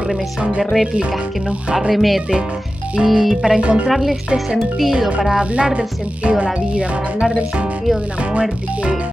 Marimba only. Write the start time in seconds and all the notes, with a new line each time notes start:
0.22 G5
0.37 F5
0.53 D#5
0.69 C5
0.86 A#4
1.02 G4
1.18 G4
2.82 G5
2.98 F5
3.14 F5
3.30 B4
3.47 B4
3.63 G4
3.79 G4
4.50 F5
4.62 B4
4.72 G4
4.82 F5
4.93 B4
5.04 G4
5.15 G4
6.23 F5
6.40 G5
6.56 F5
7.04 D#5
7.21 F5
7.36 D#5
8.68 G5
9.00 F5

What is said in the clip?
remesón de réplicas que nos arremete. Y para encontrarle este sentido, para hablar del sentido a la vida, para hablar del sentido de la muerte, que,